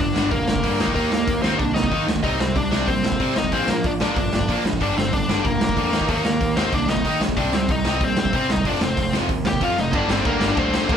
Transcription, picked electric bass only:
0.00 0.13 G1 medium
0.15 0.29 G1 medium
0.31 0.46 F1 medium
0.47 0.61 F1 medium
0.63 0.78 G2 medium
0.79 0.94 D#2 medium
0.96 1.10 D#2 medium
1.11 1.26 D#2 medium
1.27 1.41 D#2 medium
1.42 1.57 D#2 medium
1.60 1.74 C2 medium
1.76 1.90 C2 medium
1.91 2.06 D#3 medium
2.07 2.21 D2 medium
2.23 2.38 C2 medium
2.40 2.54 C2 medium
2.56 2.70 C2 medium
2.72 2.86 C2 medium
2.87 3.02 A#1 medium
3.05 3.19 A#1 medium
3.20 3.34 C3 medium
3.37 3.51 C2 medium
3.52 3.66 A#1 medium
3.68 3.82 A#1 medium
3.84 3.99 A#1 medium
4.01 4.15 A#1 medium
4.16 4.30 G1 medium
4.32 4.47 G1 medium
4.49 4.63 A#2 medium
4.64 4.78 A#1 medium
4.81 4.95 G1 medium
4.97 5.11 G1 medium
5.13 5.27 G1 medium
5.28 5.42 G1 medium
5.45 5.59 F1 medium
5.61 5.75 F1 medium
5.76 5.91 F2 medium
5.93 6.07 D#2 medium
6.09 6.23 D#2 medium
6.24 6.38 D#2 medium
6.41 6.55 D#2 medium
6.56 6.71 D#2 medium
6.72 6.87 C2 medium
6.88 7.03 C2 medium
7.05 7.19 D#3 medium
7.20 7.35 A#1 medium
7.37 7.51 C2 medium
7.52 7.67 C2 medium
7.69 7.83 C2 medium
7.86 8.00 C2 medium
8.01 8.15 A#1 medium
8.16 8.31 A#1 medium
8.34 8.48 C3 medium
8.49 8.63 C2 medium
8.65 8.79 F1 medium
8.81 8.95 F1 medium
8.97 9.11 F1 medium
9.14 9.28 F1 medium
9.29 9.43 D#2 medium
9.46 9.60 D#2 medium
9.61 9.75 F2 medium
9.77 9.93 F1 medium
9.93 10.04 G1 medium
10.09 10.20 G1 medium
10.25 10.36 D2 medium
10.40 10.51 G1 medium
10.57 10.78 D2 medium
10.89 10.96 D2 medium

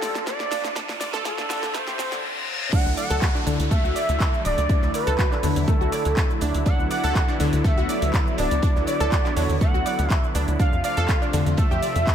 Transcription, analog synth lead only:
0.00 0.23 A4 loud
0.27 0.72 D5 loud
1.25 1.76 A4 medium
1.75 2.24 C5 loud
2.73 2.96 F#5 loud
2.97 3.43 F#5 loud
3.71 4.41 E5 loud
4.45 4.91 D5 loud
4.94 5.64 B4 loud
5.68 6.38 A4 medium
6.66 6.89 F#5 loud
6.91 7.37 F#5 loud
7.65 8.34 E5 loud
8.38 8.84 D5 loud
8.87 9.36 D5 loud
9.36 9.57 C#5 loud
9.61 10.13 F#5 loud
10.13 10.31 E5 loud
10.60 10.83 F5 loud
10.84 11.30 F5 loud
11.58 12.14 E5 loud

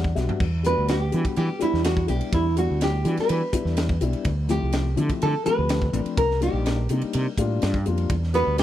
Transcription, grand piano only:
0.00 0.14 D5 medium
0.15 0.40 G3 medium
0.15 0.40 B3 medium
0.15 0.40 D4 medium
0.15 0.40 F#4 medium
0.15 0.38 E5 medium
0.63 0.99 G3 medium
0.63 0.99 B3 medium
0.63 0.99 D4 medium
0.63 0.99 F#4 medium
1.12 1.47 G3 medium
1.12 1.47 B3 medium
1.12 1.47 D4 medium
1.12 1.48 F#4 medium
1.59 1.95 G3 medium
1.59 1.95 B3 medium
1.59 1.95 D4 medium
1.59 1.95 G4 medium
2.07 2.43 G3 medium
2.07 2.43 B3 medium
2.07 2.43 D4 medium
2.07 2.43 E4 medium
2.56 2.91 G3 medium
2.56 2.92 B3 medium
2.56 2.92 D4 medium
2.56 2.92 F#4 medium
3.04 3.40 G3 medium
3.04 3.40 B3 medium
3.04 3.40 D4 medium
3.04 3.40 F#4 medium
3.53 3.88 G3 medium
3.53 3.88 B3 medium
3.53 3.88 D4 medium
3.53 3.88 E4 medium
4.01 4.25 G3 medium
4.01 4.25 B3 medium
4.01 4.26 D4 medium
4.01 4.26 E4 medium
4.48 4.84 F3 medium
4.48 4.84 A3 medium
4.48 4.84 C4 medium
4.48 4.84 E4 medium
4.96 5.32 F3 medium
4.96 5.32 A3 medium
4.96 5.32 C4 medium
4.96 5.32 E4 medium
5.45 5.80 F3 medium
5.45 5.81 A3 medium
5.45 5.81 C4 medium
5.45 5.81 G4 medium
5.92 6.17 F3 medium
5.92 6.18 A3 medium
5.92 6.18 C4 medium
5.92 6.18 D4 medium
6.41 6.76 G3 medium
6.41 6.77 A#3 medium
6.41 6.77 D4 medium
6.41 6.77 D#4 medium
6.90 7.25 G3 medium
6.90 7.25 A#3 medium
6.90 7.25 D4 medium
6.90 7.26 D#4 medium
7.38 7.73 G3 medium
7.38 7.74 A#3 medium
7.38 7.74 D4 medium
7.38 7.74 F4 medium
7.86 8.10 G3 medium
7.86 8.11 A#3 medium
7.86 8.11 D4 medium
7.86 8.11 F4 medium
8.34 8.63 G3 medium
8.34 8.63 B3 medium
8.34 8.63 D4 medium
8.34 8.63 F#4 medium

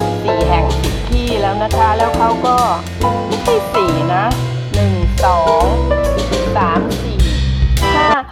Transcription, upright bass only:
0.00 0.39 G#1 medium
0.40 0.82 C2 medium
0.83 1.26 G1 medium
1.27 1.69 A1 medium
1.70 2.12 E2 medium
2.13 2.56 D2 medium
2.57 2.99 F2 medium
3.00 3.43 G2 medium
3.44 3.71 D3 medium
3.71 muted upright bass stroke soft
3.87 4.29 C3 medium
4.30 4.73 B2 medium
4.74 5.16 G2 medium
5.16 5.44 D2 medium
5.45 muted upright bass stroke soft
5.60 6.03 C2 medium
6.03 6.45 A1 medium
6.46 6.88 G1 medium
6.89 7.32 B1 medium
7.33 7.76 C2 medium
7.76 8.14 D2 medium

